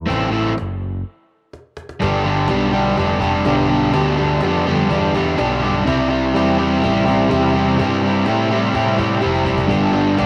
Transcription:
0.06 overdriven electric guitar A2 E3 A3 C4 E4
0.10 picked electric bass A1, cajon bass
0.31 overdriven electric guitar A2 E3 A3 C4 E4
0.58 picked electric bass F#1, cajon slap
0.83 cajon slap
1.53 cajon slap
1.77 cajon slap
1.89 cajon slap
2.00 picked electric bass G1, overdriven electric guitar G2 D3 G3 B3 D4 G4, cajon bass
2.24 overdriven electric guitar G3 B3 D4 G4
2.48 picked electric bass B1, overdriven electric guitar G3 B3 D4 G4, cajon slap
2.73 overdriven electric guitar G2 D3 G3 B3 D4 G4, cajon slap
2.97 picked electric bass F1, overdriven electric guitar G3 B3 D4 G4, cajon bass, cajon slap
3.20 overdriven electric guitar G3 B3 D4 G4, cajon bass
3.45 picked electric bass B1, overdriven electric guitar G2 D3 G3 B3 D4 G4, cajon slap
3.69 overdriven electric guitar G3 B3 D4 G4, cajon slap
3.92 picked electric bass D2, overdriven electric guitar G2 D3 G3 B3 D4 G4, cajon bass
4.17 overdriven electric guitar G3 B3 D4 G4
4.41 picked electric bass F2, overdriven electric guitar G3 B3 D4, cajon slap
4.45 overdriven electric guitar G4
4.67 overdriven electric guitar G2 D3 G3 B3 D4 G4
4.90 picked electric bass E2, overdriven electric guitar G3 B3 D4 G4, cajon bass, cajon slap
5.14 overdriven electric guitar G3 B3 D4 G4, cajon bass
5.37 picked electric bass B1, overdriven electric guitar G2 D3 G3 B3 D4 G4, cajon slap
5.62 overdriven electric guitar G3 B3 D4 G4
5.85 picked electric bass C2, overdriven electric guitar C3 G3 C4 E4 G4, cajon bass
6.09 overdriven electric guitar C4 E4 G4
6.34 picked electric bass E2, overdriven electric guitar G3 C4 E4 G4, cajon slap
6.58 overdriven electric guitar C3 G3 C4 E4 G4
6.82 picked electric bass A1, overdriven electric guitar G3 C4 E4 G4, cajon bass, cajon slap
7.05 overdriven electric guitar C4 E4 G4, cajon bass
7.30 picked electric bass E2, overdriven electric guitar C3 G3 C4 E4 G4, cajon slap
7.53 overdriven electric guitar C4 E4 G4, cajon slap
7.79 picked electric bass G2, overdriven electric guitar C3 G3 C4 E4 G4, cajon bass
8.04 overdriven electric guitar C4 E4 G4
8.26 picked electric bass A2, overdriven electric guitar G3 C4 E4 G4, cajon slap
8.50 overdriven electric guitar C3 G3 C4 E4 G4, cajon slap
8.74 picked electric bass A2, overdriven electric guitar G3 C4 E4 G4, cajon bass, cajon slap
8.98 overdriven electric guitar C4 E4 G4, cajon bass
9.21 overdriven electric guitar C3 G3 C4 E4 G4, cajon slap
9.25 picked electric bass F1
9.34 cajon slap
9.45 overdriven electric guitar C4 E4 G4, cajon bass
9.58 cajon bass
9.67 overdriven electric guitar G2 D3 G3 B3 D4 G4, cajon bass
9.71 picked electric bass G1
9.92 overdriven electric guitar G3 B3 D4 G4
10.17 picked electric bass B1, overdriven electric guitar G3 B3 D4 G4, cajon slap

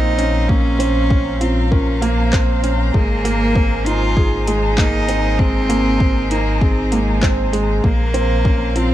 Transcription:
Already playing: sub bass A#1, felt piano A#3 C4 C#4 F4 A#4, cello D#4, string quartet C5 F5 A#5
0.18 felt piano C#4, closed hi-hat
0.49 felt piano A#3, cello C#4, kick
0.79 felt piano C4, closed hi-hat
1.10 felt piano C#4, kick
1.41 cello C4, felt piano F4, closed hi-hat
1.71 cello C#4, felt piano A#4, kick
2.02 felt piano A#3, cello A#3, closed hi-hat
2.33 felt piano C4, kick, clap
2.63 felt piano C#4, closed hi-hat
2.94 sub bass G#1, felt piano G#3, cello A#3, string quartet D#4 G#5, kick
3.25 felt piano A#3, closed hi-hat
3.55 felt piano C4, kick
3.86 felt piano D#4, cello F4, closed hi-hat
4.17 felt piano G#4, kick
4.47 felt piano G#3, closed hi-hat
4.78 felt piano A#3, cello D#4, kick, clap
5.09 felt piano C4, closed hi-hat
5.39 felt piano G#3, cello C4, kick
5.69 felt piano A#3, closed hi-hat
6.00 felt piano C4, kick
6.31 cello A#3, felt piano D#4, closed hi-hat
6.61 cello C4, felt piano G#4, kick
6.92 cello G#3, felt piano A#3, closed hi-hat
7.23 felt piano C4, kick, clap
7.53 felt piano G#3, closed hi-hat
7.83 sub bass A#1, cello A#3, felt piano A#3, string quartet C5 F5, kick
8.14 felt piano C4, closed hi-hat
8.44 felt piano C#4, kick
8.75 cello C4, felt piano F4, closed hi-hat

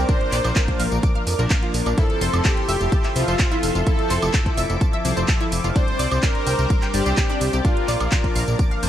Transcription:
Already playing: analog synth pad D5 D6
0.09 analog polysynth F3 A#3 D4 A#4, synth pluck D4, analog synth pad A#4, supersaw synth C5, kick, closed hi-hat, tambourine
0.21 closed hi-hat
0.32 analog synth bass A#1, synth pluck D5, clap, open hi-hat, tambourine
0.44 analog synth bass A#1, analog polysynth F3 A#3 D4 A#4, closed hi-hat, tambourine, high woodblock
0.56 synth pluck A#4, kick, clap, closed hi-hat, tambourine
0.68 kick, closed hi-hat
0.79 analog synth bass A#1, synth pluck F5, open hi-hat, tambourine
0.92 analog synth bass A#1, closed hi-hat, tambourine
1.03 synth pluck D6, kick, closed hi-hat, tambourine
1.15 synth pluck F5, closed hi-hat
1.27 analog synth bass F2, open hi-hat, tambourine
1.39 analog synth bass A#1, analog polysynth F3 A#3 D4 A#4, synth pluck A#4, closed hi-hat, tambourine
1.50 synth pluck F5, kick, clap, closed hi-hat, tambourine
1.63 synth pluck F4, closed hi-hat
1.74 analog synth bass A#1, open hi-hat, tambourine
1.86 analog synth bass A#1, synth pluck D4, closed hi-hat, tambourine, high woodblock
1.98 analog polysynth F3 C4 E4 A4, synth pluck E4, analog synth pad A4 E5 C6, supersaw synth A4, kick, closed hi-hat, tambourine
2.10 closed hi-hat
2.21 analog synth bass F1, synth pluck C5, open hi-hat, tambourine
2.33 analog synth bass F1, analog polysynth F3 C4 E4 A4, closed hi-hat, tambourine, high woodblock
2.45 supersaw synth G4, synth pluck A4, kick, clap, closed hi-hat, tambourine
2.57 closed hi-hat
2.69 analog synth bass F1, synth pluck E5, open hi-hat, tambourine
2.81 analog synth bass F1, closed hi-hat, tambourine
2.92 synth pluck A5, kick, closed hi-hat, tambourine
3.04 synth pluck E5, clap, closed hi-hat
3.16 analog synth bass C2, analog polysynth F3 C4 E4 C5, supersaw synth F4, open hi-hat, tambourine
3.28 analog synth bass F1, analog polysynth F3 C4 A4 E5, synth pluck C5, closed hi-hat, tambourine
3.39 kick, clap, closed hi-hat, tambourine
3.52 synth pluck E4, closed hi-hat
3.63 analog synth bass F1, open hi-hat, tambourine
3.75 analog synth bass F1, synth pluck F4, closed hi-hat, tambourine
3.87 analog polysynth F3 C4 E4 A4, synth pluck E4, supersaw synth A4, analog synth pad D6, kick, closed hi-hat, tambourine
3.99 closed hi-hat
4.10 analog synth bass F1, synth pluck C5, clap, open hi-hat, tambourine
4.22 analog synth bass F1, analog polysynth F3 C4 E4 A4, closed hi-hat, tambourine, high woodblock
4.33 synth pluck A4, kick, clap, closed hi-hat
4.46 kick, closed hi-hat
4.57 analog synth bass F1, synth pluck E5, open hi-hat, tambourine
4.70 analog synth bass F1, closed hi-hat, tambourine
4.81 synth pluck A5, kick, closed hi-hat, tambourine
4.93 synth pluck E5, closed hi-hat
5.05 analog synth bass C2, analog polysynth F3 C4 E4 C5, open hi-hat, tambourine
5.17 analog synth bass F1, analog polysynth F3 C4 E4 A4, synth pluck C5, closed hi-hat, tambourine
5.28 kick, clap, closed hi-hat, tambourine
5.40 synth pluck E4, closed hi-hat
5.52 analog synth bass F1, open hi-hat, tambourine
5.64 analog synth bass F1, synth pluck F4, closed hi-hat, tambourine
5.75 analog polysynth G3 C4 D4 C5, synth pluck D4, analog synth pad C5 D5 G5, supersaw synth C5, kick, closed hi-hat, tambourine
5.88 closed hi-hat
5.99 analog synth bass C2, synth pluck D5, open hi-hat, tambourine
6.11 analog synth bass C2, analog polysynth G3 C4 D4 C5, closed hi-hat, tambourine, high woodblock
6.23 supersaw synth A#4, synth pluck C5, kick, clap, closed hi-hat, tambourine
6.35 closed hi-hat
6.46 analog synth bass C2, synth pluck G5, open hi-hat, tambourine
6.59 analog synth bass C2, closed hi-hat, tambourine
6.70 synth pluck D6, kick, closed hi-hat, tambourine
6.82 synth pluck G5, clap, closed hi-hat
6.94 analog synth bass G1, analog polysynth G3 C4 D4 D5, supersaw synth G4, open hi-hat, tambourine
7.06 analog synth bass C2, analog polysynth G3 C4 D4 C5, synth pluck D5, closed hi-hat, tambourine
7.17 kick, clap, closed hi-hat, tambourine
7.29 synth pluck D4, closed hi-hat
7.41 analog synth bass C2, open hi-hat, tambourine
7.53 analog synth bass C2, synth pluck G4, closed hi-hat, tambourine
7.65 analog polysynth F3 A#3 D4 A#4, synth pluck D4, supersaw synth F4, analog synth pad A#4 D6, kick, closed hi-hat, tambourine
7.77 closed hi-hat
7.88 analog synth bass A#1, synth pluck D5, clap, open hi-hat, tambourine
8.00 analog synth bass A#1, analog polysynth F3 A#3 D4 A#4, closed hi-hat, tambourine, high woodblock
8.12 synth pluck A#4, kick, clap, closed hi-hat, tambourine
8.24 kick, closed hi-hat
8.35 analog synth bass A#1, synth pluck F5, open hi-hat, tambourine
8.48 analog synth bass A#1, closed hi-hat, tambourine
8.59 synth pluck D6, kick, closed hi-hat, tambourine
8.71 synth pluck F5, closed hi-hat
8.83 analog synth bass F1, analog polysynth F3 A#3 D4 C5, open hi-hat, tambourine

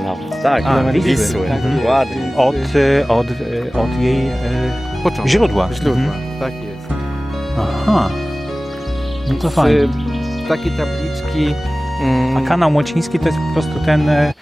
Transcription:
Already playing: grand piano G#2 D#3 G#3 A#3 G#5, steel-string acoustic guitar G#3 A#3 D#4 G#4, violin A#4
0.18 grand piano D#3
0.31 grand piano D#5
0.57 fingered electric bass D#2, steel-string acoustic guitar D#3 F#3 A#3 D#4 F4, grand piano D#3, tonewheel organ D#3 F#3 A#3 D#4, violin D#5
0.98 grand piano A#3, violin F5
1.17 fingered electric bass D#2
1.36 steel-string acoustic guitar F#3 A#3 D#4 F4, grand piano F#4, violin F#5
1.45 violin G#5
1.52 violin F#5
1.77 grand piano A#4, violin G#5
2.15 steel-string acoustic guitar F#3 A#3 D#4, grand piano F#4, violin F#5
2.55 fingered electric bass C#2, violin F5
2.94 steel-string acoustic guitar F#3 A#3 D#4 F4, violin D#5
3.73 fingered electric bass B1, steel-string acoustic guitar B2 D#3 B3 D#4 F#4, grand piano B2, tonewheel organ B3 F#4, violin D#5
4.13 grand piano F#3, violin F5
4.32 fingered electric bass B1
4.52 steel-string acoustic guitar D#3 B3 D#4 F#4, grand piano D#4, violin F#5
4.92 fingered electric bass F#1, grand piano F#4, violin G#5
5.31 fingered electric bass B1, steel-string acoustic guitar D#3 B3 D#4 F#4, grand piano B4, violin F#5
5.73 violin F#5
6.10 steel-string acoustic guitar D#3 B3 D#4 F#4, violin D#5
6.89 fingered electric bass C#2, steel-string acoustic guitar C#3 F3 G#3 D#4 F4, grand piano C#3, tonewheel organ G#3 C#4 F4
7.30 grand piano G#3, violin C#5
7.49 fingered electric bass C#2
7.68 steel-string acoustic guitar F3 G#3 D#4 F4, grand piano C#4, violin F5
8.08 grand piano F4, violin D#5
8.47 steel-string acoustic guitar F3 G#3 D#4 F4, grand piano G#4, violin C#5
8.87 fingered electric bass B1
9.26 steel-string acoustic guitar F3 G#3 D#4 F4
9.64 fingered electric bass C#2, tonewheel organ C#3 F#3 A#3 F#4, grand piano C#3, steel-string acoustic guitar C#3 F#3 A#3 C#4 F#4
10.06 grand piano A#3, violin D#5
10.44 grand piano A#4, violin F5
10.64 fingered electric bass C#2
10.84 steel-string acoustic guitar F#3 A#3 C#4 F#4, grand piano C#5
11.23 fingered electric bass C#2, grand piano A#4
11.45 violin F#5
11.63 fingered electric bass C#2, steel-string acoustic guitar F#3 A#3 C#4 F#4, violin A#5
12.42 steel-string acoustic guitar F#3 A#3 C#4 F#4
12.81 grand piano A#3
13.20 fingered electric bass D#2, grand piano D#3, tonewheel organ D#3 F#3 A#3 D#4, steel-string acoustic guitar D#3 F#3 A#3 D#4, violin A#5
13.59 grand piano A#3, violin F#5
13.81 fingered electric bass D#2
13.99 grand piano F#4, violin G#5

